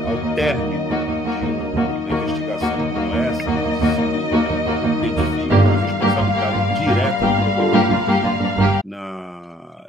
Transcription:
Already playing: D#3 F#3 A#3 D#4 D#5
0.05 D#2 D#3 A#3 F#4
0.23 D#2 A#3 D#4
0.39 D#2 D#3 A#3 F#4
0.56 D#2 A#3 D#4
0.73 D#3
0.90 D#2 A#3 F#4
1.07 D#2 A#3 D#4
1.25 D#2 A#3 F#4
1.41 D#2 D#3 A#3 D#4
1.59 D#2 A#3
1.75 D#2 A#3 D#4 F#4
2.09 D#2 D#3 F#3 A#3 D#4 F#4 D#5
2.27 D#2 A#3 D#4
2.44 D#4
2.61 D#2 A#3 F#4
2.77 D#2 D#3 A#3 D#4
2.95 D#2 A#3 F#4
3.11 D#2 D#3 A#3 D#4
3.29 D#2 A#3
3.46 D#2 D#3 A#3 F#4
3.64 D#2 A#3 D#4
3.80 D#2 D#3 A#3 F#4
3.98 D#2 A#3 D#4
4.14 D#3
4.32 D#2 A#3 F#4
4.48 D#2 A#3 D#4
4.65 D#2 A#3 F#4
4.82 D#2 D#3 A#3 D#4
4.99 D#2 A#3
5.16 D#2 A#3 D#4 F#4
5.49 G1 G2 D3 G3 A#3 F4 G4 F5 A#5
5.68 G2 A#3 F4
5.86 G3
6.01 G2 A#3 G4
6.17 G1 G2 A#3 F4 B5
6.34 G2 A#3 G4
6.52 G1 G2 A#3 F4
6.69 G2 A#3 D4
6.86 G1 G2 A#3 G4 F6
7.03 G2 A#3 F4
7.21 G1 G2 A#3 G4
7.37 G2 A#3 F4
7.55 G2 D3 G3 A#3 F4
7.72 G2 A#3 G4
7.89 G1 G2 G3 A#3 F4
8.06 G2 A#3 G4
8.23 G1 G2 A#3 F4
8.39 G2 A#3 D4
8.57 G1 G2 G3 A#3 G4

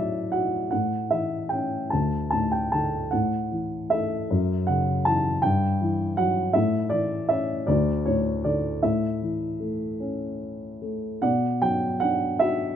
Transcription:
Already playing: A2 F#3 D5 E5
0.32 F#4 F#5
0.71 A2 F#5
1.11 E3 E5
1.49 C#4 G5
1.90 D2 A5
2.31 A2 A5
2.52 G5
2.72 D3 A5
3.11 A2 F#5
3.52 E3
3.90 A3 E5
4.31 F#2
4.67 C#3 F#5
5.05 E3 A5
5.42 G2 G5
5.81 E3
6.17 F#3 F#5
6.53 A2 E5
6.90 E3 D5
7.29 C#4 E5
7.67 D2 D5
8.06 A2 C#5
8.44 D3 D5
8.83 A2 E5
9.22 E3
9.60 A3
10.00 C#4
10.82 A3
11.22 B2 D5 F#5
11.62 F#3 G5
12.00 D4 F#5
12.39 F#4 E5

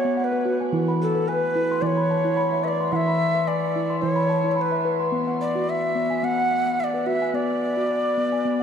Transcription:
Already playing: C#5 E5 F#5
0.05 B3
0.17 C#5 F#5
0.24 B4
0.32 B4
0.45 F#4
0.61 G#5
0.72 E3 E4
0.88 B5
1.02 A4
1.15 B4
1.28 B4 G#5
1.56 E4
1.72 C6
1.82 E3 E4 D5
1.87 C#5
1.97 B5
2.11 A5
2.25 E4
2.37 B5
2.53 E5
2.64 B4 E5
2.68 D5
2.80 C6
2.92 E3 E4 E5 F#5
3.08 B5
3.35 B4
3.48 D5 G#5
3.76 E4
3.90 C6
4.02 E3 E4 C#5
4.16 B5
4.30 A5
4.44 E4
4.51 C#5
4.56 C#5 B5
4.61 B4
4.72 E5
4.85 B4
5.00 C6
5.12 B3
5.27 F#5
5.41 D5
5.55 F#4
5.68 D5 E5
5.95 B3
6.10 G#5
6.23 B3 F#5
6.39 F#5
6.51 E5
6.66 B3
6.79 E5 F#5
6.84 D5
6.94 B4
7.06 F#4 E5
7.22 G#5
7.34 B3 D5
7.77 F#4
7.90 D5
8.18 B3
8.32 G#5
8.45 B3

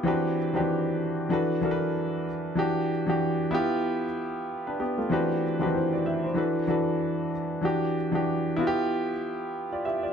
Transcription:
0.03 E3 C4 D4 F#4 G4
0.08 B4
0.53 D#3 C4 D4 F#4 G4 B4
0.60 E3
1.29 E3 D4 F#4 A4 B4
1.61 E3 D4 F#4 A4 A#4
1.71 B4
2.55 E3 D4 F#4 G4
3.06 E3 D4 F#4 G4
3.51 B3 E4 F4 G4
4.67 D4 B4
4.80 B3 G4
4.98 A3 F4
5.10 E3 C4 D4 F#4 G4 B4
5.59 D#3 C4 D4 F#4 G4 B4
5.66 E3
5.75 E4 C5
5.93 F#4 D5
6.06 G4 E5
6.24 E4 C5
6.34 E3 D4 F#4 A4 B4
6.67 E3 D4 F#4 A4 B4
7.61 E3 D4 F#4 G4
8.12 E3 D4 F#4 G4
8.56 B3 E4 F4 F#4
8.67 G4
9.72 F4 D5
9.85 G4 E5
10.03 F4 D5

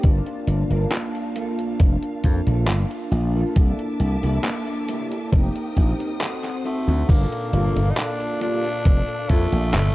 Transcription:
0.02 G1 A#3 D4 F4 F5 A5, kick, closed hi-hat
0.26 closed hi-hat
0.47 G1, muted clean electric guitar stroke, closed hi-hat
0.70 G1 A#3 F4 A#4, closed hi-hat
0.92 clap, closed hi-hat
1.15 closed hi-hat
1.36 A#3 F4 A4, closed hi-hat
1.59 closed hi-hat
1.80 F1, kick, closed hi-hat
2.03 closed hi-hat
2.24 F2, muted clean electric guitar stroke, kick, closed hi-hat
2.47 A#1 A#3 F4 A4, closed hi-hat
2.68 G1, clap, closed hi-hat
2.91 closed hi-hat
3.11 A#1, muted clean electric guitar stroke, closed hi-hat
3.35 A#3 F4 A4
3.55 C2 A#3 D4 E4 A4 E5 A5 D6, kick, closed hi-hat
3.79 closed hi-hat
4.00 C2, muted clean electric guitar stroke, closed hi-hat
4.23 C2 A#3 D4 E4 A4, closed hi-hat
4.44 clap, closed hi-hat
4.67 closed hi-hat
4.88 A#3 D4 E4 G4, closed hi-hat
5.12 closed hi-hat
5.32 F1 C4 D#4 G4 A#4 G5 D#6, kick, closed hi-hat
5.56 closed hi-hat
5.76 A#1, muted clean electric guitar stroke, kick, closed hi-hat
5.99 A#3 D#4 G4, closed hi-hat
6.20 C4 D#4 F#4 A4 C5 F#5, clap, closed hi-hat
6.44 clap, closed hi-hat
6.64 A3, muted clean electric guitar stroke, closed hi-hat
6.87 D2 C4 D#4 F#4, closed hi-hat
7.08 G1 A#2 A#3 D4 F4 A4 F5, kick, closed hi-hat, crash, tambourine
7.32 closed hi-hat, tambourine
7.52 G1 A#3 F4 G4 A4, closed hi-hat
7.76 G1, closed hi-hat, tambourine
7.91 D#4
7.97 D4, clap, closed hi-hat, tambourine
8.20 closed hi-hat, tambourine
8.41 A#3 D4 F4 G4 A4, closed hi-hat
8.64 closed hi-hat, tambourine
8.85 F1, kick, closed hi-hat, tambourine
9.08 closed hi-hat, tambourine
9.29 F2 A3 A#3 F4 G4 A4, kick, closed hi-hat
9.52 A#1, closed hi-hat, tambourine
9.74 G1, clap, closed hi-hat, tambourine

